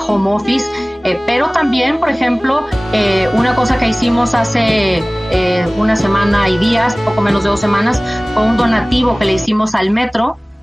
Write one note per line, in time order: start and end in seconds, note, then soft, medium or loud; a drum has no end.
0.00 0.17 E4 loud
0.09 0.43 E3 medium
0.09 0.43 G#3 medium
0.09 0.43 B3 medium
0.09 0.43 E4 medium
0.09 0.41 G#4 medium
0.42 0.75 B3 medium
0.42 0.76 E4 medium
0.42 0.76 G#4 medium
0.42 0.98 G#4 loud
0.75 1.74 G#3 medium
0.75 1.74 B3 medium
0.75 1.74 E4 medium
0.75 1.72 G#4 medium
1.03 1.13 F#4 medium
1.12 1.43 G#4 loud
1.42 1.76 F#4 medium
1.73 2.06 B3 soft
1.73 2.42 E4 loud
1.73 2.06 E4 medium
1.73 2.06 G#4 medium
2.05 2.39 G#3 medium
2.05 2.40 B3 medium
2.05 2.38 E4 medium
2.05 2.36 G#4 medium
2.37 2.72 B3 soft
2.37 2.71 E4 soft
2.37 2.71 G#4 medium
2.71 3.00 A1 loud
2.71 3.36 A2 medium
2.71 3.04 E3 medium
2.71 3.05 A3 medium
2.71 3.31 C#4 loud
2.71 3.06 C#4 medium
2.71 3.31 E4 medium
2.71 3.04 E4 medium
2.71 4.04 F#4 loud
2.71 3.31 A4 medium
2.71 3.07 A4 loud
2.71 7.89 C#5 medium
2.71 3.31 C#5 loud
2.71 7.89 E5 medium
2.71 7.89 A5 medium
2.71 5.30 E6 medium
2.71 kick loud
2.71 crash loud
2.71 shaker loud
2.89 shaker soft
3.04 3.33 A1 medium
3.04 3.37 E3 medium
3.04 3.38 A3 medium
3.04 3.38 C#4 medium
3.04 3.37 E4 medium
3.04 3.39 A4 medium
3.04 ride medium
3.04 shaker medium
3.36 3.65 A1 medium
3.36 4.67 A2 loud
3.36 3.54 E3 loud
3.36 3.54 A3 loud
3.36 3.96 C#4 medium
3.36 3.54 C#4 medium
3.36 3.96 E4 medium
3.36 4.34 E4 medium
3.36 3.96 A4 medium
3.36 3.54 A4 medium
3.36 3.96 B4 medium
3.36 snare loud
3.36 ride medium
3.36 shaker loud
3.54 muted overdriven electric guitar stroke soft
3.69 3.98 A1 medium
3.69 4.19 E3 medium
3.69 3.88 A3 medium
3.69 3.87 C#4 medium
3.69 3.85 A4 medium
3.69 kick medium
3.69 ride medium
3.69 shaker medium
3.86 4.20 A3 medium
3.86 4.19 C#4 medium
3.86 4.17 A4 medium
4.02 4.31 A1 medium
4.02 4.61 C#4 medium
4.02 4.36 E4 loud
4.02 4.61 E4 medium
4.02 4.61 A4 medium
4.02 4.62 C#5 medium
4.02 ride loud
4.02 shaker loud
4.18 4.35 A3 medium
4.18 4.35 C#4 medium
4.18 4.37 A4 medium
4.33 4.63 A2 medium
4.33 4.67 E3 medium
4.33 4.68 A3 medium
4.33 4.73 C#4 medium
4.33 4.69 C#4 medium
4.33 4.67 E4 soft
4.33 4.67 A4 medium
4.33 ride medium
4.33 shaker medium
4.38 4.69 A4 medium
4.67 4.95 C#2 medium
4.67 5.17 A2 medium
4.67 4.98 E3 loud
4.67 4.85 A3 loud
4.67 5.26 C#4 medium
4.67 4.83 C#4 loud
4.67 5.26 E4 medium
4.67 4.99 E4 medium
4.67 5.26 A4 medium
4.67 4.82 A4 loud
4.67 5.27 E5 medium
4.67 snare loud
4.67 ride loud
4.67 shaker medium
4.83 4.99 A3 medium
4.83 5.01 C#4 medium
4.83 5.01 A4 medium
5.00 5.28 A1 medium
5.00 5.33 E3 medium
5.00 5.17 A3 medium
5.00 5.16 C#4 medium
5.00 5.31 E4 medium
5.00 5.31 A4 loud
5.00 5.14 A4 medium
5.00 ride medium
5.00 shaker medium
5.16 5.33 A3 medium
5.16 5.34 C#4 medium
5.16 5.34 A4 medium
5.32 5.61 A1 medium
5.32 5.97 A2 medium
5.32 5.65 E3 loud
5.32 5.65 A3 medium
5.32 5.91 C#4 loud
5.32 5.66 C#4 loud
5.32 5.64 E4 medium
5.32 5.92 E4 loud
5.32 5.68 F#4 loud
5.32 5.92 A4 loud
5.32 5.67 A4 loud
5.32 5.92 C#5 loud
5.32 7.91 F#6 medium
5.32 kick loud
5.32 ride loud
5.32 shaker medium
5.49 shaker soft
5.64 5.93 A1 medium
5.64 5.98 E3 medium
5.64 5.99 A3 medium
5.64 5.99 C#4 medium
5.64 5.98 E4 medium
5.64 6.01 E4 loud
5.64 5.97 A4 medium
5.64 ride medium
5.64 shaker medium
5.69 6.00 A4 medium
5.98 6.26 A1 medium
5.98 6.47 A2 medium
5.98 6.15 E3 loud
5.98 6.15 A3 medium
5.98 6.57 C#4 medium
5.98 6.15 C#4 loud
5.98 6.57 E4 medium
5.98 6.95 E4 medium
5.98 6.57 A4 medium
5.98 6.33 A4 loud
5.98 6.15 A4 medium
5.98 6.57 C#5 medium
5.98 snare loud
5.98 ride medium
5.98 shaker loud
6.16 muted overdriven electric guitar stroke medium
6.30 6.59 A1 loud
6.30 6.80 E3 medium
6.30 6.49 A3 medium
6.30 6.47 C#4 loud
6.30 6.46 A4 medium
6.30 6.96 B4 loud
6.30 kick medium
6.30 ride medium
6.30 shaker medium
6.47 6.80 A3 medium
6.47 6.79 C#4 medium
6.47 6.77 A4 medium
6.63 6.91 A1 medium
6.63 7.22 C#4 medium
6.63 7.22 E4 medium
6.63 7.22 A4 medium
6.63 7.22 E5 medium
6.63 ride loud
6.63 shaker loud
6.78 6.95 A3 medium
6.78 6.95 C#4 medium
6.78 6.97 A4 medium
6.95 7.24 A2 medium
6.95 7.27 E3 medium
6.95 7.28 A3 medium
6.95 7.28 C#4 medium
6.95 7.28 E4 medium
6.95 7.27 A4 loud
6.95 7.29 A4 medium
6.95 ride medium
6.95 shaker medium
7.27 7.56 C#2 medium
7.27 7.77 A2 loud
7.27 7.60 E3 loud
7.27 7.46 A3 loud
7.27 7.87 C#4 medium
7.27 7.44 C#4 loud
7.27 7.87 E4 medium
7.27 7.60 E4 medium
7.27 7.59 A4 loud
7.27 7.87 A4 medium
7.27 7.43 A4 loud
7.27 7.87 B4 medium
7.27 snare loud
7.27 ride loud
7.27 shaker medium
7.44 7.61 A3 medium
7.44 7.61 C#4 medium
7.44 7.63 A4 medium
7.60 7.88 A1 medium
7.60 7.91 E3 medium
7.60 7.78 A3 medium
7.60 7.77 C#4 medium
7.60 7.93 E4 medium
7.60 7.93 A4 medium
7.60 7.96 A4 loud
7.60 ride medium
7.60 shaker medium
7.64 7.76 A4 medium
7.77 7.93 A3 medium
7.77 7.92 C#4 medium
7.77 7.91 A4 medium
7.93 8.21 B1 loud
7.93 8.57 B2 medium
7.93 8.26 F#3 medium
7.93 8.26 B3 loud
7.93 8.52 D4 loud
7.93 8.28 D4 medium
7.93 8.52 F#4 medium
7.93 8.97 F#4 loud
7.93 8.28 F#4 loud
7.93 9.46 B4 medium
7.93 8.52 B4 medium
7.93 8.24 B4 medium
7.93 9.46 D5 medium
7.93 8.52 D5 loud
7.93 9.46 F#5 medium
7.93 9.46 D6 medium
7.93 kick loud
7.93 crash loud
7.93 shaker loud
8.10 shaker soft
8.25 8.53 B1 medium
8.25 8.58 F#3 medium
8.25 8.58 B3 medium
8.25 8.60 D4 medium
8.25 8.60 F#4 medium
8.25 8.58 B4 medium
8.25 ride medium
8.25 shaker medium
8.58 8.86 B1 loud
8.58 9.07 B2 medium
8.58 8.75 F#3 loud
8.58 8.74 B3 loud
8.58 9.17 D4 medium
8.58 8.75 D4 loud
8.58 9.17 F#4 medium
8.58 8.75 F#4 loud
8.58 9.17 B4 medium
8.58 9.46 B4 medium
8.58 9.17 D5 medium
8.58 snare loud
8.58 ride loud
8.58 shaker loud
8.75 muted overdriven electric guitar stroke medium
8.91 9.19 B1 loud
8.91 9.46 F#3 medium
8.91 9.08 B3 medium
8.91 9.07 D4 medium
8.91 9.06 F#4 medium
8.91 kick medium
8.91 ride medium
8.91 shaker medium
9.06 9.40 B3 medium
9.06 9.40 D4 medium
9.06 9.39 F#4 medium
9.23 9.46 B1 loud
9.23 9.46 D4 medium
9.23 9.46 E4 medium
9.23 9.46 F#4 medium
9.23 9.46 B4 medium
9.23 9.46 D5 medium
9.23 ride loud
9.23 shaker loud
9.39 9.46 B3 medium
9.39 9.46 D4 medium
9.39 9.46 F#4 medium